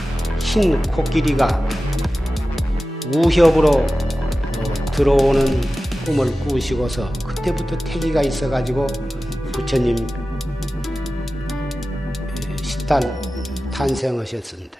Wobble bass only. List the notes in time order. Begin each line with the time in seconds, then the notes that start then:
0.96 E1
1.17 E1
1.39 E1
1.83 F#1
2.36 D2
2.58 E1
3.23 B1
4.44 E1
4.65 E1
5.52 E1
5.96 E1
6.06 E1
9.54 G1
13.02 C2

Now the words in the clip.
흰 코끼리가 우협으로 어, 들어오는 꿈을 꾸시고서 그때부터 태기가 있어가지고 부처님 십달 탄생하셨습니다.